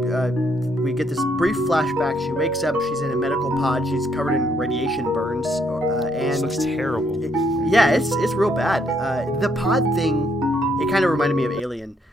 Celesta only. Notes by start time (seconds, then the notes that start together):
Already playing: F#4 B4 D#5 B5
0.36 D#4
0.77 F#4
1.17 C#4 C#6
1.57 F#4
1.78 B5
1.96 A#4 A#5
2.36 C#5
2.74 A#4 C#6
3.13 F#4
3.28 C#6
3.32 B5
3.51 C#4 A#5
3.91 F#4
4.28 D#4 F#5
4.68 F#4
4.86 G#5
5.05 A#4 A#5
5.45 D#5
5.81 A#4 F#5
6.21 F#4
6.58 D#4
6.97 F#4
7.34 E4 G#5
7.73 G#4
8.11 B4 B5
8.49 E5
8.88 B4 G#5
9.27 G#4
9.64 E4 F#5
9.85 G#5
10.04 G#4
10.42 C#4 A#5
10.54 C#6
10.62 B5
10.80 F#4
11.19 A#4 C#6